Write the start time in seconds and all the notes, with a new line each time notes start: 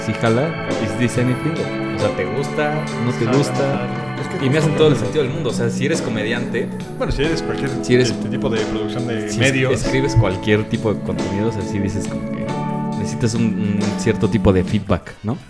Already playing: A1 A2 A3 C#4 E4 G4 A4 C#5 E5 G5 C#6
0.26 closed hi-hat
0.67 G1 A3 C#4 E4 G4 C5, closed hi-hat
0.72 snare
0.77 C#5
1.13 G3 C#4 E4, closed hi-hat
1.56 C#2, kick, closed hi-hat
1.98 D2 D3 A3 C4 D4 F#4 C5 D5 F#5 C6, kick, closed hi-hat
2.43 A4, closed hi-hat
2.87 G4, closed hi-hat
3.30 C2 A3 C4 D4 E4 F#4 C5, snare
3.39 F#4
3.53 snare
3.73 high tom
3.95 mid tom
4.17 F#1, mid tom
4.39 floor tom
4.60 G1 G2 D3 G3 B3 D4 G4 B4, kick, crash
5.05 closed hi-hat
5.49 B1, closed hi-hat
5.92 B1 B2 D#3 A3 C#4 D#4 G#4 A#4 B4, snare, closed hi-hat
6.02 B4
6.30 B4
6.36 A4, closed hi-hat
6.80 D#2 F#4, kick, closed hi-hat
7.03 A4
7.23 E2 E3 G#3 B3 E4 F#4 G#4, kick, closed hi-hat
7.32 G#4
7.68 E4, closed hi-hat
8.11 G#2 D4, kick, closed hi-hat
8.34 E4
8.54 B3 E4 G#4, snare, closed hi-hat
8.98 closed hi-hat
9.43 G#1, kick, closed hi-hat
9.84 A1 A2 E3 A3 C#4 E4 A4, kick, closed hi-hat
9.89 C#4
10.30 closed hi-hat
10.74 C#2, closed hi-hat
11.16 C#4 E4 A4, snare, closed hi-hat
11.60 A4, closed hi-hat
12.05 C#2 C#5, kick, closed hi-hat
12.46 D2 D3 D4 F#4 A4, kick, closed hi-hat
12.50 F#3 A3 D4 D5
12.92 A4, closed hi-hat
13.36 F#2, kick, closed hi-hat
13.78 D4 F#4 A4, snare, closed hi-hat
14.23 F#3 A3 D4, closed hi-hat
14.68 F#1, kick, closed hi-hat